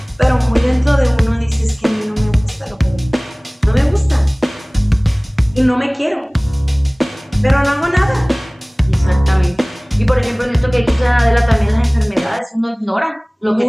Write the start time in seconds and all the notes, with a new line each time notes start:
0.08 muted upright bass stroke, closed hi-hat
0.22 B1, kick, closed hi-hat
0.40 closed hi-hat
0.55 C#2, snare
0.73 closed hi-hat
0.87 B1, closed hi-hat
1.05 closed hi-hat
1.19 C#2, kick, closed hi-hat
1.52 closed hi-hat
1.69 closed hi-hat
1.84 snare
2.01 closed hi-hat
2.16 A1, closed hi-hat
2.34 kick, closed hi-hat
2.48 closed hi-hat
2.66 muted upright bass stroke, closed hi-hat
2.81 B1, kick, closed hi-hat
2.98 closed hi-hat
3.13 snare
3.31 closed hi-hat
3.45 closed hi-hat
3.63 B1, kick, closed hi-hat
3.77 C#2, kick, closed hi-hat
3.95 closed hi-hat
4.10 closed hi-hat
4.27 closed hi-hat
4.42 snare
4.59 closed hi-hat
4.74 G#1, closed hi-hat
4.92 kick, closed hi-hat
5.06 kick, snare, closed hi-hat
5.24 muted upright bass stroke, closed hi-hat
5.38 A1, kick, closed hi-hat
5.56 closed hi-hat
6.35 C#2, kick, closed hi-hat
6.53 closed hi-hat
6.68 closed hi-hat
6.85 closed hi-hat
7.00 snare
7.17 closed hi-hat
7.32 G#1, closed hi-hat
7.50 kick, closed hi-hat
7.65 closed hi-hat
7.82 muted upright bass stroke, closed hi-hat
7.97 B1, kick, closed hi-hat
8.15 closed hi-hat
8.29 snare
8.61 closed hi-hat
8.79 B1, kick, closed hi-hat
8.93 C#2, kick, closed hi-hat
9.11 closed hi-hat
9.26 closed hi-hat
9.43 closed hi-hat
9.59 snare
9.75 closed hi-hat
9.91 G#1, closed hi-hat
10.08 kick, closed hi-hat
10.23 snare, closed hi-hat
10.40 muted upright bass stroke, closed hi-hat
10.55 B1, kick, closed hi-hat
10.72 closed hi-hat
10.87 C#2, snare
11.05 closed hi-hat
11.19 B1, closed hi-hat
11.37 closed hi-hat
11.51 C#2, kick, closed hi-hat
11.69 closed hi-hat
11.84 closed hi-hat
12.01 closed hi-hat
12.17 snare
12.33 closed hi-hat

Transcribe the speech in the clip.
Pero muy dentro de uno dices que a mí no me gusta lo que veo. No me gusta. Y no me quiero. Pero no hago nada. Exactamente. Y por ejemplo, en esto que dijiste, Adela, también las enfermedades, uno ignora lo que